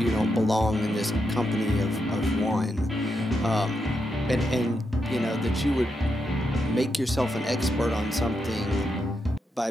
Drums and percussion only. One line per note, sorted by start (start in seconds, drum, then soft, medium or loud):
0.07 kick medium
0.07 snare medium
0.21 mid tom medium
0.34 floor tom medium
0.61 kick loud
0.61 floor tom medium
0.88 mid tom medium
1.01 floor tom medium
1.15 kick loud
1.15 mid tom medium
1.69 kick loud
1.69 floor tom medium
1.96 mid tom medium
2.09 floor tom medium
2.23 kick medium
2.23 snare medium
2.37 mid tom medium
2.50 floor tom medium
2.77 kick loud
2.77 floor tom medium
3.18 floor tom medium
3.31 kick medium
3.31 snare medium
3.31 mid tom medium
3.85 kick medium
3.85 floor tom medium
4.25 floor tom medium
4.39 kick medium
4.39 snare medium
4.53 mid tom medium
4.66 floor tom medium
4.93 kick loud
4.93 floor tom medium
5.20 mid tom medium
5.34 floor tom medium
5.47 kick loud
5.47 mid tom medium
6.01 kick medium
6.01 floor tom medium
6.28 mid tom medium
6.41 floor tom medium
6.55 kick loud
6.55 snare medium
6.69 mid tom medium
6.82 floor tom medium
7.09 kick medium
7.09 floor tom medium
7.50 floor tom medium
7.63 kick loud
7.63 snare medium
7.63 mid tom medium
8.17 kick medium
8.17 floor tom medium
8.58 floor tom medium
8.71 kick loud
8.71 snare medium
8.85 mid tom medium
8.99 floor tom medium
9.25 kick loud
9.25 floor tom medium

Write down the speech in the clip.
you don't belong in this company of, of one. Um, and, and, you know, that you would make yourself an expert on something by